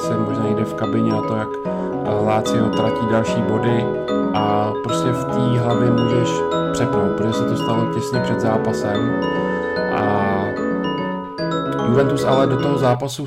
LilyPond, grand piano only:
\new Staff \with { instrumentName = "Grand piano" } { \clef bass \time 3/4 \key b \mixolydian \tempo 4 = 111 e16 cis'16 cis16 gis16 dis16 r8 e16 dis16 r8. | fis16 cis'16 cis16 gis16 dis16 r16 gis16 fis16 dis16 r8. | fis16 cis'16 cis16 gis16 dis16 r16 gis16 fis16 dis16 r8. | e16 cis'16 cis16 gis16 dis16 r16 gis16 e16 dis16 e16 r8 |
e16 cis'16 cis16 gis16 dis16 r16 gis16 e16 dis16 e16 r8 | fis16 cis'16 cis16 a16 dis16 cis'16 a16 fis16 dis16 fis16 r8 | fis16 cis'16 cis16 a16 dis16 cis'16 a16 fis16 dis16 fis16 r8 | \key cis \minor e16 cis'16 cis16 gis16 dis16 cis'16 gis16 e16 dis16 e16 b16 r16 | }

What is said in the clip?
se možná někde v kabině na to, jak eh, Lácio tratí další body a prostě v té hlavě můžeš přepnout, protože se to stalo těsně před zápasem a Juventus ale do toho zápasu